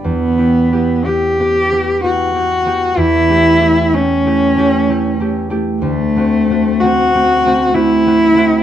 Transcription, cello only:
X:1
M:3/4
L:1/8
Q:1/4=63
K:Em
V:1 name="Cello"
B,2 G2 F2 | E2 ^C3 z | A,2 F2 E2 |]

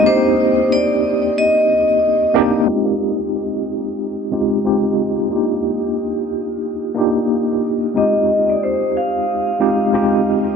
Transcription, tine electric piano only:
X:1
M:4/4
L:1/8
Q:"Swing 16ths" 1/4=91
K:Fdor
V:1 name="Tine electric piano"
[B,CDEG]4- [B,CDEG] z2 [B,CDEG] | [A,CEFG]4- [A,CEFG] [A,CEFG] [A,CEFG]2 | [B,DEFG]4- [B,DEFG] [B,DEFG]3 | [A,CEFG]4- [A,CEFG] [A,CEFG] [A,CEFG]2 |]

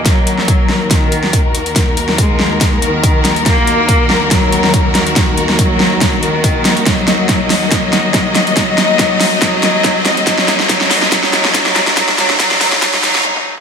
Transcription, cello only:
X:1
M:4/4
L:1/8
Q:"Swing 16ths" 1/4=141
K:Ebm
V:1 name="Cello" clef=bass
G,4 E,3 z | z2 A,3 E,3 | B,4 G,3 z | z2 G,3 E,3 |
G,4 G,4 | G,4 G,4 | G,2 G,2 G,2 G,2 | G, G, G, G, G, G, z2 |]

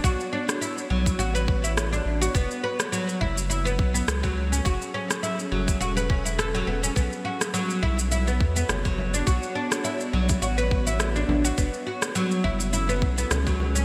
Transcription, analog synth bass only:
X:1
M:4/4
L:1/8
Q:"Swing 16ths" 1/4=104
K:Bdor
V:1 name="Analog synth bass" clef=bass
B,,, z2 B,,, A,,,3 A,,, | F,,, z2 F,,,2 B,,, C,,2 | F,,, z2 F,,, E,,,3 E,,, | B,,, z2 B,,,2 E,, F,,,2 |
B,,, z2 B,,, A,,,3 A,,, | F,,, z2 F,,,2 B,,, C,,2 |]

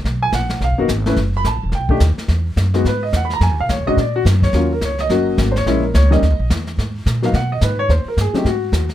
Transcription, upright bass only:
X:1
M:4/4
L:1/8
Q:"Swing" 1/4=214
K:Ebm
V:1 name="Upright bass" clef=bass
C,,2 B,,,2 (3C,, A,,, G,,, A,,,2 | G,,,2 (3=A,,, G,,, _F,,, =B,,,2 ^D,, z | =E,,2 ^F,,2 ^G,,2 E,,2 | (3F,, E,, C,, (3E,, C,, A,,, B,,2 G,,2 |
E,,2 D,,2 G,,,2 A,,,2 | B,,,2 D,,2 (3E,, D,, B,,, _F,,2 | [K:G#m] G,,2 A,,2 B,,2 G,,2 | D,, z =G,, z ^G,,2 D,,2 |]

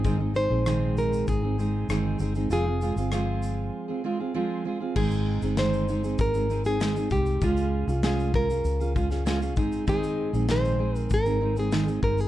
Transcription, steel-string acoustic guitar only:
X:1
M:4/4
L:1/16
Q:1/4=98
K:Ab
V:1 name="Steel-string acoustic guitar"
[A,,E,A,CEA] [A,CEA] [A,CEA] [A,CEA] [A,,E,A,CEA]4- [A,,E,A,CEA] [A,CEA] [A,CEA]2 [E,A,CEA]2 [A,CEA] [A,CEA] | [F,A,CFA] [CFA] [A,CFA] [CFA] [F,A,CFA]4- [F,A,CFA] [CFA] [A,CFA] [CFA] [F,A,CFA]2 [A,CFA] [CFA] | [A,,E,A,CEA]3 [A,CEA] [E,A,CEA]2 [A,CEA] [A,CEA]2 [A,CEA] [A,CEA] [A,CEA] [A,,E,A,CEA] [A,CEA] [A,CE]2 | [D,A,DFA]3 [DFA] [A,DFA]2 [A,DFA] [DFA]2 [DFA] [A,DFA] [DFA] [D,A,DFA] [DFA] [A,CEA]2 |
[A,,E,A,CEA]3 [A,CEA] [A,,E,A,CEA]2 [A,CEA]3 [A,CEA] [A,CEA] [A,CEA] [A,,E,A,CEA] [A,CEA] [A,CEA]2 |]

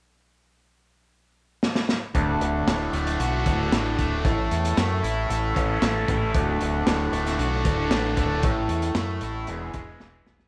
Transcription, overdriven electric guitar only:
X:1
M:4/4
L:1/8
Q:1/4=114
K:Dlyd
V:1 name="Overdriven electric guitar"
z8 | D,,2 A,, A, F D, A,, A, | A,,2 A, E A C A, E | D,,2 A,, A, F D, A,, A, |
A,,2 A, E E,, G, E, B, |]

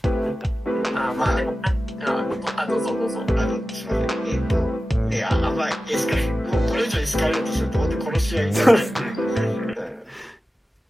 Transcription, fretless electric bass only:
X:1
M:4/4
L:1/16
Q:"Swing 16ths" 1/4=74
K:Am
V:1 name="Fretless electric bass" clef=bass
z16 | A,,, z2 A,,, z C,, E,, z A,, z E,, z3 A,,, z | A,,, z2 A,,, z C,, E,, z2 G,, A,, z3 A,, z |]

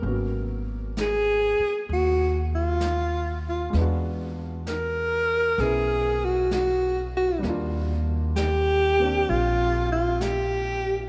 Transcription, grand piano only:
X:1
M:4/4
L:1/8
Q:"Swing" 1/4=65
K:Ablyd
V:1 name="Grand piano"
[_G,B,_C_D]8 | [^G,=B,D^F]4 [B,_D=E]4 | [G,B,DF]3 [B,CD]4- [B,CD] |]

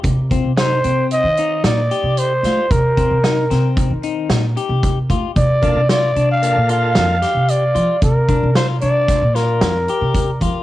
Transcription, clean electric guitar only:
X:1
M:5/4
L:1/8
Q:1/4=113
K:Cdor
V:1 name="Clean electric guitar"
z C E C2 E2 G2 F | z C E C2 E2 G2 F | z D F D2 F2 G2 F | z D F D2 F2 G2 F |]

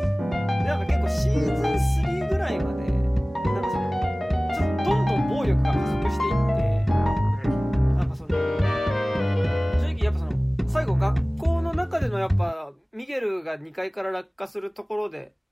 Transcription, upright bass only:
X:1
M:4/4
L:1/8
Q:"Swing" 1/4=210
K:Eb
V:1 name="Upright bass" clef=bass
G,,2 A,,2 F,,2 D,,2 | C,,2 B,,,2 C,,2 D,,2 | E,,2 _D,,2 _C,,2 E,,2 | A,, z _G,,2 F,,2 E,,2 |
F,,2 C,,2 B,,, z C,,2 | (3E,, D,, B,,, D,,2 C,,2 A,,,2 | F,,,2 A,,, z B,,,2 C,,2 | E,, z F,,2 G,, z A,,2 |
G,,2 F,,2 E,,2 D,,2 | C,,2 B,,,2 C,,2 D,,2 | E,,2 F,,2 B,,2 G,, z |]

